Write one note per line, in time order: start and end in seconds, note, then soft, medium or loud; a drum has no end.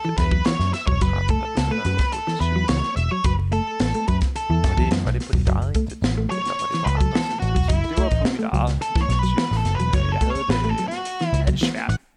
0.00 0.18 A4 medium
0.05 0.13 E3 medium
0.18 0.40 E2 loud
0.18 0.47 B4 medium
0.18 muted clean electric guitar stroke soft
0.18 kick loud
0.18 snare soft
0.18 closed hi-hat medium
0.31 0.40 F#3 medium
0.31 kick loud
0.45 0.55 E3 medium
0.45 0.73 C#5 medium
0.45 snare medium
0.45 closed hi-hat medium
0.60 0.71 F#2 medium
0.60 snare soft
0.74 0.86 E5 loud
0.74 muted clean electric guitar stroke medium
0.74 snare soft
0.74 closed hi-hat medium
0.87 0.99 E1 loud
0.87 0.96 F#3 medium
0.87 1.00 C#5 medium
0.87 kick loud
1.01 1.35 F#1 loud
1.01 1.10 F#3 loud
1.01 1.27 B4 medium
1.01 kick loud
1.01 closed hi-hat medium
1.16 muted clean electric guitar stroke soft
1.28 1.38 A3 medium
1.28 1.56 A4 loud
1.28 kick medium
1.28 closed hi-hat medium
1.57 1.69 C#2 medium
1.57 1.71 A4 medium
1.57 muted clean electric guitar stroke soft
1.57 snare loud
1.57 closed hi-hat medium
1.71 1.79 A3 medium
1.71 2.13 B4 medium
1.85 1.96 F#2 loud
1.85 1.94 F#3 medium
1.85 closed hi-hat medium
1.98 kick medium
1.98 snare soft
1.98 closed hi-hat medium
2.12 2.40 A4 medium
2.12 closed hi-hat loud
2.27 2.35 E3 medium
2.27 snare soft
2.40 2.63 E2 medium
2.40 2.66 B4 medium
2.40 muted clean electric guitar stroke soft
2.40 closed hi-hat medium
2.56 2.64 F#3 medium
2.68 2.80 C#2 medium
2.68 2.78 E3 medium
2.68 2.96 C#5 medium
2.68 snare loud
2.68 closed hi-hat medium
2.83 snare soft
2.96 3.08 E1 medium
2.96 3.11 E5 loud
2.96 muted clean electric guitar stroke soft
2.96 closed hi-hat medium
3.11 3.19 F#3 medium
3.11 3.25 C#5 medium
3.24 3.58 F#1 loud
3.24 3.33 F#3 medium
3.24 3.32 B4 medium
3.24 kick loud
3.24 closed hi-hat loud
3.39 muted clean electric guitar stroke soft
3.52 3.61 A3 medium
3.52 4.04 A4 loud
3.52 closed hi-hat medium
3.80 3.91 A1 medium
3.80 muted clean electric guitar stroke soft
3.80 snare loud
3.80 closed hi-hat medium
3.94 4.03 A3 medium
3.94 closed hi-hat medium
4.08 4.20 F#2 medium
4.08 4.16 F#3 medium
4.08 4.16 B4 medium
4.08 kick medium
4.08 closed hi-hat medium
4.21 kick medium
4.21 snare soft
4.21 closed hi-hat soft
4.36 4.88 A4 medium
4.36 closed hi-hat loud
4.50 4.64 E2 medium
4.50 4.58 E3 medium
4.64 4.75 F#2 medium
4.64 muted clean electric guitar stroke soft
4.64 kick medium
4.64 snare soft
4.64 closed hi-hat medium
4.77 4.89 E2 medium
4.77 4.86 F#3 medium
4.77 kick medium
4.91 5.03 F#2 loud
4.91 5.00 E3 medium
4.91 snare loud
4.91 closed hi-hat medium
5.05 5.17 B1 loud
5.05 snare soft
5.20 muted clean electric guitar stroke soft
5.20 snare soft
5.20 open hi-hat medium
5.33 5.45 E1 medium
5.33 5.43 F#3 medium
5.33 kick loud
5.47 5.70 F#1 loud
5.47 5.56 F#3 medium
5.47 kick loud
5.47 closed hi-hat medium
5.62 muted clean electric guitar stroke soft
5.62 closed hi-hat soft
5.74 5.84 A3 medium
5.74 kick medium
5.74 closed hi-hat medium
5.88 muted picked electric bass stroke soft
5.88 closed hi-hat medium
6.02 6.25 A1 medium
6.02 muted clean electric guitar stroke soft
6.02 snare medium
6.18 6.26 A3 medium
6.30 6.39 F#3 medium
6.30 6.88 C#5 loud
6.30 closed hi-hat medium
6.45 snare soft
6.45 closed hi-hat soft
6.59 closed hi-hat medium
6.72 6.82 E3 medium
6.72 snare soft
6.72 closed hi-hat soft
6.84 7.09 C#2 medium
6.84 6.97 B4 loud
6.84 muted clean electric guitar stroke soft
6.84 closed hi-hat medium
6.97 7.39 A4 medium
6.97 kick loud
7.01 7.09 F#3 medium
7.01 closed hi-hat medium
7.15 7.23 E3 medium
7.15 snare loud
7.29 snare soft
7.29 closed hi-hat soft
7.40 7.54 A1 medium
7.40 7.67 F#4 medium
7.40 muted clean electric guitar stroke soft
7.40 closed hi-hat medium
7.55 7.67 E1 medium
7.55 7.64 F#3 medium
7.55 kick medium
7.55 closed hi-hat medium
7.68 7.81 F#1 medium
7.68 7.78 F#3 medium
7.68 8.06 E4 medium
7.68 kick loud
7.68 closed hi-hat medium
7.84 muted clean electric guitar stroke soft
7.84 closed hi-hat soft
7.97 8.06 A3 medium
7.97 kick medium
7.97 closed hi-hat medium
8.06 8.21 D#4 medium
8.11 8.23 A1 medium
8.11 kick medium
8.11 closed hi-hat medium
8.25 muted clean electric guitar stroke soft
8.25 snare loud
8.39 8.48 A3 medium
8.39 closed hi-hat soft
8.53 8.76 C#2 medium
8.53 8.62 F#3 medium
8.53 closed hi-hat medium
8.67 snare soft
8.67 closed hi-hat medium
8.82 9.01 A4 medium
8.82 closed hi-hat loud
8.96 9.04 E3 medium
8.96 kick loud
8.96 snare soft
9.01 9.19 C#5 loud
9.09 9.32 B1 loud
9.09 muted clean electric guitar stroke soft
9.09 snare soft
9.09 closed hi-hat medium
9.19 9.57 B4 loud
9.23 9.32 F#3 medium
9.23 closed hi-hat medium
9.37 9.46 E3 medium
9.37 snare loud
9.51 9.63 A1 loud
9.51 snare soft
9.57 9.76 A4 loud
9.65 9.76 F#1 medium
9.65 muted clean electric guitar stroke soft
9.65 snare soft
9.65 closed hi-hat medium
9.75 9.90 E1 medium
9.75 9.94 B4 loud
9.80 9.88 F#3 medium
9.80 closed hi-hat medium
9.93 10.16 F#1 loud
9.93 10.02 F#3 medium
9.93 10.13 C#5 loud
9.93 kick loud
9.93 closed hi-hat medium
10.09 10.29 A4 medium
10.09 muted clean electric guitar stroke soft
10.21 10.30 A3 medium
10.21 kick medium
10.21 closed hi-hat medium
10.30 10.50 C#5 loud
10.35 muted picked electric bass stroke medium
10.35 closed hi-hat medium
10.49 10.72 A1 medium
10.49 10.69 B4 medium
10.49 muted clean electric guitar stroke soft
10.49 snare loud
10.64 10.72 A3 medium
10.64 closed hi-hat soft
10.69 10.88 A4 medium
10.78 10.87 F#3 medium
10.78 closed hi-hat medium
10.88 11.28 F#4 medium
10.88 closed hi-hat medium
10.92 snare soft
11.05 closed hi-hat loud
11.20 11.29 E3 medium
11.20 snare soft
11.20 closed hi-hat soft
11.28 11.39 E4 medium
11.33 11.56 C#2 medium
11.33 muted clean electric guitar stroke soft
11.33 closed hi-hat medium
11.47 11.56 F#3 medium
11.47 kick medium
11.47 closed hi-hat medium
11.61 11.69 E3 medium
11.61 snare loud
11.76 snare soft
11.76 closed hi-hat soft
11.89 11.97 A1 medium
11.89 11.97 F#5 loud
11.89 muted clean electric guitar stroke soft
11.89 closed hi-hat medium